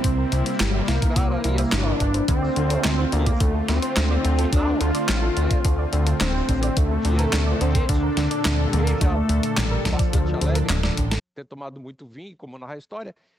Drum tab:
HH |x-xxx-xxx-xxx-xx|x-xxx-xxx-xxx-xx|x-xxx-xxx-xxx-xx|x-xxx-xxx-xxx-xx|
CP |----x-------x---|----x-------x---|----x-------x---|----x-------x---|
SD |----o-o-----o---|----o-----o-o---|----o-------o---|----o-----o-o---|
BD |o------oo-----o-|o------oo-------|o------oo-----o-|o------oo-------|

HH |x-xxx-xxx-xxx-xx|
CP |----x-------x---|
SD |----o-o-----oo-o|
BD |o-----ooo-----o-|